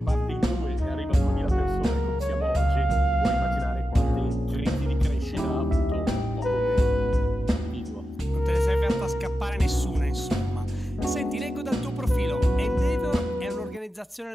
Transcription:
Already playing: upright bass A#1, tine electric piano F3 A#3 B3 D#4 G#4
0.08 flugelhorn G#4, kick, shaker
0.29 flugelhorn F#4
0.43 upright bass B1, flugelhorn F4, snare, closed hi-hat
0.77 upright bass D#2, flugelhorn D#4, shaker
1.11 upright bass F#1, tine electric piano F#3 A#3 C#4, flugelhorn C#4, kick, closed hi-hat
1.15 tine electric piano G#4 F5
1.48 flugelhorn F#4, kick, shaker
1.83 upright bass C#2, flugelhorn A#4, snare, closed hi-hat
2.20 flugelhorn C#5, closed hi-hat, shaker
2.41 flugelhorn D#5
2.54 upright bass C#2, flugelhorn F5, closed hi-hat
2.89 tine electric piano F#3 A#3 C#4 F4 A#4, kick, closed hi-hat, shaker
3.25 upright bass B1, snare, closed hi-hat
3.60 shaker
3.93 upright bass A#1, tine electric piano A#3 C4 C#4, kick, closed hi-hat
3.97 tine electric piano F4 G#4
4.31 shaker
4.65 upright bass C#2, tine electric piano D#4 C5, snare, closed hi-hat
4.86 tine electric piano C#4 A#4
5.01 upright bass F2, kick, closed hi-hat, shaker
5.22 tine electric piano C4 G#4
5.33 upright bass D#2, tine electric piano G3 C#4 D#4, closed hi-hat
5.38 tine electric piano E4 G4
5.71 tine electric piano E5, kick, shaker
5.92 tine electric piano D#5
6.07 upright bass A1, tine electric piano G5, snare, closed hi-hat
6.42 flugelhorn B4, tine electric piano A#5, shaker
6.75 upright bass G#1, tine electric piano G#3 B3 C#4, kick, closed hi-hat
6.79 tine electric piano D#4 F#4
7.13 kick, shaker
7.48 upright bass D#2, snare, closed hi-hat
7.85 shaker
8.19 upright bass C#2, flugelhorn A#4, closed hi-hat
8.55 closed hi-hat, shaker
8.90 upright bass C2, snare, closed hi-hat
9.24 shaker
9.58 upright bass B1, tine electric piano A3 B3 C#4, flugelhorn F#4, kick, closed hi-hat
9.62 tine electric piano D4 F#4
9.95 flugelhorn F#4, kick, shaker
10.17 snare
10.30 upright bass F#1, snare, closed hi-hat
10.68 closed hi-hat, shaker
10.98 upright bass E2, tine electric piano G#3 B3 C#4, closed hi-hat
11.03 tine electric piano D4 F#4
11.38 closed hi-hat, shaker
11.72 upright bass A#1, snare, closed hi-hat
12.07 flugelhorn B4, kick, shaker
12.40 upright bass A1, tine electric piano F#3 B3 C#4, kick, closed hi-hat
12.44 tine electric piano E4 F#4
12.77 kick, shaker
13.12 upright bass E2, snare, closed hi-hat
13.50 closed hi-hat, shaker

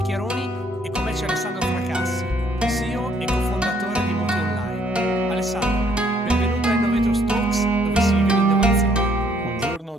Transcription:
Already playing: upright bass G2, ambient pad B2 G4 E5, guzheng B3 G4
0.30 guzheng B3
0.95 upright bass B1, cello D#3, guzheng B3, ambient pad D#5 F#5
1.29 guzheng F#4
1.61 upright bass F#2, cello F#3, guzheng B3
1.94 cello F3, guzheng F#5
2.30 upright bass B1
2.61 cello D#3, guzheng A#3
2.95 cello F#3
3.28 upright bass B1, guzheng B3
3.62 cello G#3, guzheng F#4
3.95 upright bass F#2, guzheng B3
4.29 guzheng F#4
4.62 upright bass B1, cello F#3
4.96 guzheng A#3
5.62 upright bass G#1, cello G#3, guzheng B3, ambient pad G#4
5.97 guzheng G#4
6.28 upright bass D#2, cello B3, guzheng B3
6.63 cello A#3, guzheng G#4
6.96 upright bass G#1
7.29 cello G#3, guzheng B3
7.95 upright bass D#2, cello G3, ambient pad A#3 G4, guzheng A#3
8.30 guzheng G4
8.62 upright bass A#1, guzheng A#3
8.95 cello F3, guzheng G4
9.29 upright bass D#2
9.62 guzheng A#3

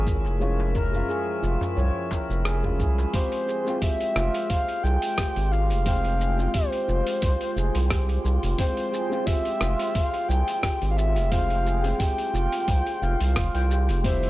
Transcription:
Already playing: analog synth bass G#1, ambient pad F3 A#4 G#5 C#6, felt piano G#3 C#4 F4, synth texture E4 E5
0.07 handpan F4, kick, darbuka ka, shaker
0.25 analog synth bass F1, darbuka ka, shaker
0.40 felt piano G#3 C#4 F4, handpan C#5, ambient pad G5, shaker
0.60 darbuka tek
0.75 handpan A#4, kick, darbuka ka, darbuka dum, shaker
0.91 felt piano G#3 C#4, darbuka dum, shaker
0.95 felt piano F4
1.09 handpan G#4, shaker
1.43 analog synth bass F1, handpan F4, shaker
1.61 darbuka ka, darbuka tek, darbuka dum, shaker
1.77 analog synth bass C2, handpan C#5, shaker
2.11 handpan A#4, kick, darbuka tek, shaker
2.30 analog synth bass F1, shaker
2.45 handpan G#4, cross-stick, shaker
2.63 felt piano G#3 C#4 F4, kick, darbuka ka
2.79 analog synth bass C2, handpan G#4, kick, shaker
2.98 darbuka tek, shaker
3.13 felt piano G#3 C4 F4 G4, ambient pad G#3 F4 G5 C6, handpan C5, soft synth lead C5, kick, open hi-hat, shaker
3.32 open hi-hat
3.48 handpan G#4, shaker
3.65 felt piano G#3 C4 F4 G5, shaker
3.82 handpan G4, soft synth lead E5, kick, open hi-hat, shaker
4.00 open hi-hat
4.16 analog synth bass F1, handpan F4, cross-stick, shaker
4.34 open hi-hat, shaker
4.50 handpan C5, soft synth lead F5, kick, open hi-hat, shaker
4.68 open hi-hat
4.83 analog synth bass C2, handpan G#4, soft synth lead G5, shaker
5.02 open hi-hat, shaker
5.18 handpan G4, kick, cross-stick, open hi-hat, shaker
5.36 analog synth bass G#1, open hi-hat
5.52 handpan F4, soft synth lead F5, shaker
5.70 analog synth bass F1, open hi-hat, shaker
5.85 felt piano G#3 C4 F4 G5, handpan C5, soft synth lead F5, kick, open hi-hat, shaker
6.04 open hi-hat
6.20 handpan G#4, shaker
6.37 felt piano G#3 C4 F4 G5, shaker
6.54 handpan G4, soft synth lead C5, kick, open hi-hat, shaker
6.72 open hi-hat
6.88 analog synth bass F1, handpan F4, shaker
7.07 open hi-hat, shaker
7.22 analog synth bass C2, handpan C5, kick, open hi-hat, shaker
7.41 open hi-hat
7.56 analog synth bass F1, handpan G#4, shaker
7.75 analog synth bass C2, open hi-hat, shaker
7.90 handpan G4, kick, cross-stick, open hi-hat, shaker
8.09 open hi-hat
8.25 analog synth bass C2, handpan F4, shaker
8.43 analog synth bass F1, open hi-hat, shaker
8.58 felt piano G#3 C4 F4 G5, handpan C5, soft synth lead C5, kick, open hi-hat, shaker
8.77 open hi-hat
8.93 handpan G#4, shaker
9.09 felt piano G#3 C4 F4 G5, shaker
9.26 handpan G4, soft synth lead E5, kick, open hi-hat, shaker
9.45 open hi-hat
9.61 analog synth bass F1, handpan F4, cross-stick, shaker
9.79 open hi-hat, shaker
9.95 handpan C5, soft synth lead F5, kick, open hi-hat, shaker
10.14 open hi-hat
10.29 analog synth bass C2, handpan G#4, soft synth lead G5, shaker
10.48 open hi-hat, shaker
10.63 handpan G4, kick, cross-stick, open hi-hat, shaker
10.82 analog synth bass G#1, open hi-hat
10.91 soft synth lead F5
10.97 handpan F4, soft synth lead E5, shaker
11.16 analog synth bass F1, open hi-hat, shaker
11.31 felt piano G#3 C4 F4 G5, handpan C5, soft synth lead F5, kick, open hi-hat, shaker
11.50 open hi-hat
11.66 handpan G#4, shaker
11.82 felt piano G#3 C4 F4, open hi-hat, shaker
11.86 felt piano G5
11.99 handpan G4, soft synth lead G5, kick, open hi-hat, shaker
12.18 open hi-hat
12.34 analog synth bass F1, handpan F4, shaker
12.52 open hi-hat, shaker
12.68 analog synth bass C2, handpan C5, kick, open hi-hat, shaker
12.86 open hi-hat
13.02 analog synth bass F1, handpan F5, shaker
13.21 analog synth bass C2, handpan F4, open hi-hat, shaker
13.36 analog synth bass F1, handpan F4, kick, cross-stick, open hi-hat, shaker
13.55 analog synth bass C2, handpan G5, open hi-hat
13.70 handpan G4, shaker
13.89 analog synth bass F1, open hi-hat, shaker
14.04 synth texture E3 E6, felt piano G3 C4 E4 G4, ambient pad C5 E6, soft synth lead C5, handpan E5, kick, open hi-hat, shaker
14.23 open hi-hat

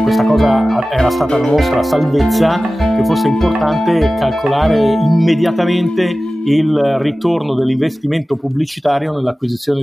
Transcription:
0.07 tine electric piano A3, pan flute E4, charango E4 A4 E5 A5
0.24 charango E4 A4 A5
0.37 charango E4 A4 C5 E5 A5, bombo rim, bombo low
0.69 charango E4 A4 E5 A5
0.82 charango E4 A4 A5, bombo rim
0.97 tine electric piano C4, pan flute F4, charango A4 C5 F5, bombo low
1.28 tine electric piano D4, pan flute A4, charango A4 C5 F5
1.44 tine electric piano D4, pan flute A4, charango C5 F5
1.58 tine electric piano C4, pan flute F4, charango A4 C5 F5, bombo low
1.74 bombo rim
1.89 charango A4 C5 F5
2.04 charango C5 F5, bombo rim
2.19 tine electric piano A3, pan flute F4, charango A4 C5 F5, bombo rim, bombo low
2.33 tine electric piano A3, pan flute F4
2.48 tine electric piano G3, pan flute E4, charango A4 C5 F5
2.54 tine electric piano A3, pan flute F4
2.62 tine electric piano G3, pan flute E4, charango F5, bombo rim
2.67 charango C5
2.79 tine electric piano A3, pan flute E4, charango E4 A4 C5 E5 A5, bombo rim, bombo low
3.09 charango E4 A4 E5 A5
3.24 charango E4 A4 A5
3.40 charango E4 A4 C5 E5 A5, bombo low
3.55 bombo rim
3.70 charango E4 A4 E5 A5
3.86 charango E4 A4 A5
4.01 charango E4 A4 C5 E5 A5, bombo low
4.31 charango E4 A4 E5 A5
4.46 charango E4 A4 A5, bombo rim
4.59 tine electric piano A3, pan flute E4, charango C5, bombo low
4.65 charango E4 E5
4.73 charango A4 A5

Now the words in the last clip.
questa cosa era stata la nostra salvezza, che fosse importante calcolare immediatamente il ritorno dell'investimento pubblicitario nell'acquisizione